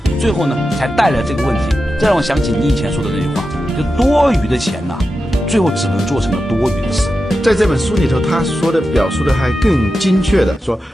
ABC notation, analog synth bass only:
X:1
M:4/4
L:1/16
Q:"Swing 16ths" 1/4=91
K:Dphr
V:1 name="Analog synth bass" clef=bass
D,,2 z D, z D,, z D,, C,,2 D,,2 z2 D,,2- | D,,2 z D, z F,, z D,, D,,2 C,,2 z2 F,,,2 | G,,,2 z G,, z G,,, z G,,, F,,,2 G,,,2 z2 D,,2 | E,,2 z E, z E,, z E,, D,,2 E,,2 z2 C,,2 |]